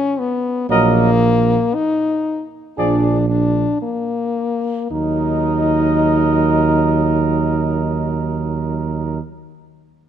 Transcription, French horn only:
Already playing: C#4
0.19 B3
0.70 A#3
1.75 D#4
2.78 D4
3.30 D4
3.82 A#3
4.91 D#4

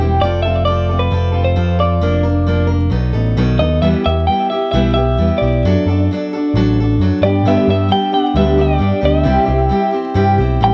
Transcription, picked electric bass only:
Already playing: E1
0.21 F1
1.12 F1
1.56 F2
2.01 F1
2.91 B1
3.14 A1
3.37 B1
3.60 D#2
3.83 E2
4.06 E2
4.73 B1
5.19 E2
5.42 B1
5.64 F#2
5.86 F#2
6.54 A1
6.99 F#2
7.21 G2
7.44 G2
7.68 G2
8.35 D2
8.80 G2
9.03 D2
9.25 C2
9.48 C2
10.15 G2
10.38 B1
10.61 A1

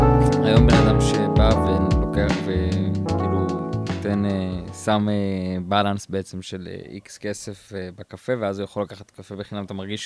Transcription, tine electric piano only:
Already playing: D3 B3 C#4
0.02 A4
0.71 D3 A3 C#4
0.75 D#3 G#4
1.48 E3 G#3
1.54 A3 D4 F#4
3.06 E3 A3
3.11 C#4 F4
3.20 F#4
3.89 E4
4.12 F#4
4.29 G#4
4.52 A4
4.65 E3 A#3 D4
4.70 F#4
5.44 F#3 A#3 E4
5.48 G4

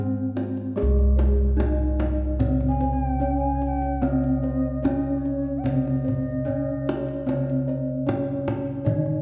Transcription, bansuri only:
Already playing: C5
2.68 G#5
2.93 G#5
3.06 G5
3.37 G#5
3.55 G#5
3.63 G#5
3.67 G5
4.08 D#5
5.18 C#5
5.58 G5
5.67 D#5

